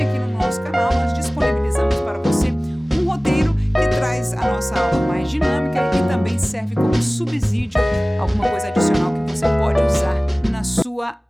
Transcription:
0.00 0.38 G#2 medium
0.00 0.70 F#4 medium
0.00 0.41 C5 medium
0.00 0.20 D#5 loud
0.40 0.89 F#2 medium
0.40 0.75 A#4 medium
0.40 0.75 C5 medium
0.40 0.48 F#5 loud
0.40 brush sweep soft
0.40 kick soft
0.40 snare soft
0.74 1.38 A#4 medium
0.74 1.38 C5 medium
0.74 1.20 F5 loud
0.90 1.39 D#2 medium
0.90 kick soft
0.90 snare medium
0.90 hi-hat pedal medium
1.24 snare soft
1.40 1.89 C#2 medium
1.40 1.76 G#4 medium
1.40 2.38 B4 medium
1.40 1.49 D#5 loud
1.40 brush sweep soft
1.40 kick soft
1.40 snare soft
1.75 2.72 F4 medium
1.75 2.72 G#4 medium
1.75 2.21 C#5 medium
1.90 2.39 F2 medium
1.90 kick soft
1.90 snare medium
1.90 hi-hat pedal medium
2.24 2.39 D#3 medium
2.24 2.39 F3 medium
2.24 2.40 G#3 medium
2.24 2.40 B3 medium
2.24 snare soft
2.41 2.89 D#2 medium
2.41 brush sweep soft
2.41 kick soft
2.41 snare soft
2.90 3.40 C#2 medium
2.90 kick soft
2.90 snare medium
2.90 hi-hat pedal medium
3.25 3.40 D#3 medium
3.25 3.40 F#3 medium
3.25 3.40 A#3 medium
3.25 3.40 C4 medium
3.25 snare soft
3.41 3.90 G#1 medium
3.41 brush sweep medium
3.41 kick soft
3.41 snare soft
3.75 4.73 F#4 medium
3.75 4.43 C5 medium
3.75 4.22 D#5 loud
3.91 4.40 A#1 medium
3.91 kick soft
3.91 snare medium
3.91 hi-hat pedal medium
4.41 4.90 C2 medium
4.41 4.76 A#4 medium
4.41 4.76 C5 medium
4.41 4.50 F#5 medium
4.41 brush sweep soft
4.41 kick soft
4.41 snare soft
4.75 5.39 A#4 medium
4.75 5.39 C5 medium
4.75 5.22 F5 medium
4.75 snare medium
4.75 ride medium
4.92 5.41 C#2 medium
4.92 5.22 D#3 medium
4.92 5.22 F#3 medium
4.92 5.22 A#3 medium
4.92 5.23 C4 medium
4.92 hi-hat pedal medium
5.41 5.91 D#2 medium
5.41 6.39 F#4 medium
5.41 5.76 A#4 medium
5.41 5.73 D#5 medium
5.41 brush sweep soft
5.41 kick soft
5.41 snare soft
5.76 6.40 A#4 medium
5.76 6.39 C#5 medium
5.76 6.23 F#5 medium
5.92 6.41 F#2 medium
5.92 6.23 F3 medium
5.92 6.23 F#3 soft
5.92 6.23 A#3 medium
5.92 6.23 C#4 medium
5.92 kick soft
5.92 snare medium
5.92 hi-hat pedal medium
6.26 snare soft
6.42 6.91 G#2 medium
6.42 brush sweep soft
6.42 kick soft
6.42 snare soft
6.76 6.91 D#3 medium
6.76 6.91 F#3 medium
6.76 6.91 A#3 medium
6.76 6.92 C4 medium
6.92 7.41 A#2 medium
6.92 kick soft
6.92 snare medium
6.92 hi-hat pedal medium
7.27 snare soft
7.42 7.60 G#2 medium
7.42 brush sweep soft
7.42 kick soft
7.42 snare soft
7.58 7.75 F2 medium
7.75 7.91 C#2 medium
7.75 8.74 G#4 medium
7.75 8.43 B4 medium
7.75 8.23 D#5 loud
7.75 kick medium
7.75 crash medium
7.92 8.41 F#2 medium
7.92 hi-hat pedal medium
8.27 kick soft
8.27 snare soft
8.42 8.92 F2 medium
8.42 8.77 B4 medium
8.42 9.41 D#5 medium
8.42 8.74 F#5 loud
8.42 brush sweep soft
8.42 snare soft
8.76 8.91 F3 medium
8.76 8.91 G#3 medium
8.76 8.92 B3 medium
8.76 8.92 D#4 medium
8.76 9.41 G#4 medium
8.76 9.41 B4 medium
8.76 9.23 F5 medium
8.93 9.42 D#2 medium
8.93 kick soft
8.93 snare medium
8.93 hi-hat pedal medium
9.27 snare soft
9.43 9.92 D2 medium
9.43 10.41 G#4 medium
9.43 9.76 B4 medium
9.43 9.78 E5 loud
9.43 brush sweep medium
9.43 kick soft
9.43 snare soft
9.75 10.74 F4 medium
9.75 10.74 B4 medium
9.75 10.23 D5 loud
9.93 10.42 C#2 medium
9.93 kick soft
9.93 snare medium
9.93 hi-hat pedal medium
10.28 snare soft
10.44 10.82 B1 medium
10.44 brush sweep soft
10.44 kick soft
10.44 snare soft
10.78 10.82 F3 medium
10.78 10.82 G#3 medium
10.78 10.82 B3 medium
10.78 10.82 E4 medium

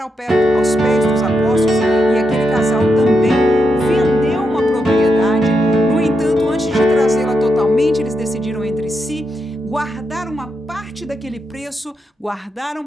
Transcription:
0.28 1.80 D2 medium
0.28 1.03 A3 medium
0.28 0.79 D4 medium
0.28 1.54 F#4 medium
0.79 2.31 D3 medium
0.79 1.81 D4 medium
1.04 1.76 A3 soft
1.28 1.79 A2 medium
1.55 1.68 E4 soft
1.68 1.80 F#4 soft
1.80 3.28 D2 medium
1.80 2.55 A3 medium
1.80 2.31 D4 medium
1.80 3.04 F#4 medium
2.31 3.78 D3 medium
2.31 3.26 D4 medium
2.57 3.26 A3 medium
2.80 3.28 A2 medium
3.06 3.26 F#4 medium
3.29 4.29 D2 medium
3.29 4.04 B3 medium
3.29 3.80 C#4 medium
3.29 4.57 F#4 medium
3.80 4.84 D3 medium
3.80 4.81 C#4 medium
4.05 4.80 B3 medium
4.31 4.84 D2 medium
4.58 4.81 A4 soft
4.85 6.02 D2 medium
4.85 5.71 A3 medium
4.85 5.41 C#4 medium
4.85 6.35 E4 medium
5.42 6.65 E3 medium
5.42 6.65 C#4 medium
5.73 6.65 A3 soft
6.03 6.70 D2 soft
6.36 6.69 E4 soft
6.71 11.57 D2 medium
6.71 11.59 D3 medium
6.71 11.61 A3 medium
6.76 11.63 D4 soft
6.76 11.65 F#4 soft

